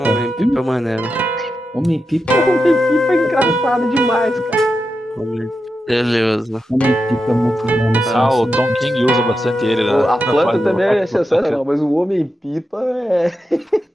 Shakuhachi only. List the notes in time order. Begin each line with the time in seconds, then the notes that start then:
0.06 B4
0.66 C5
0.79 B4
0.99 C5
1.12 B4
2.31 C5
3.43 B4
3.98 B4
4.57 A4
6.83 A4
7.97 B4
8.55 C5
9.12 B4
10.26 B4